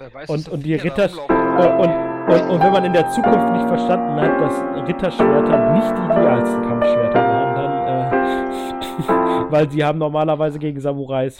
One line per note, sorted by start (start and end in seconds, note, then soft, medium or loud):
1.29 2.23 F1 medium
1.29 2.24 F2 medium
1.29 2.13 E4 medium
1.29 2.13 F4 medium
1.29 2.13 A4 medium
1.29 2.13 C5 medium
1.56 1.63 F5 soft
1.64 2.31 E5 medium
2.27 3.21 F1 soft
2.27 3.21 F2 soft
2.27 3.10 D#4 soft
2.27 3.11 F4 soft
2.27 3.11 A4 soft
2.27 3.11 C5 medium
2.27 2.37 D#5 medium
2.61 3.28 G5 medium
3.24 5.16 A#1 soft
3.24 5.16 A#2 soft
3.24 4.09 C#4 medium
3.24 4.09 F4 medium
3.24 4.09 G4 medium
3.24 4.09 A#4 medium
3.24 4.50 F5 medium
4.21 4.28 C4 medium
4.21 5.05 F4 medium
4.21 5.05 G4 medium
4.21 5.06 C5 medium
4.27 5.08 C#4 medium
5.19 7.11 G1 medium
5.19 7.11 G2 medium
5.19 6.03 A#3 medium
5.19 6.03 F4 medium
5.19 6.03 G4 medium
5.19 6.03 A4 medium
5.53 6.08 E5 medium
6.10 6.17 E5 medium
6.16 7.00 A#3 medium
6.16 7.00 F4 soft
6.16 7.00 G4 soft
6.16 6.24 A4 soft
6.16 6.80 D5 medium
6.24 7.04 A#4 medium
6.82 7.15 D5 medium
7.14 9.05 C2 soft
7.14 9.05 C3 soft
7.14 7.98 C4 medium
7.14 7.98 F4 medium
7.14 7.98 G4 medium
7.14 7.98 A#4 medium
7.14 8.41 F5 medium
8.11 8.95 C4 medium
8.11 8.96 F4 medium
8.11 8.95 G4 medium
8.11 8.96 C5 medium
9.08 9.39 F2 medium
9.08 9.39 C4 medium
9.08 9.39 E4 medium
9.08 9.39 F4 medium
9.08 9.39 A4 medium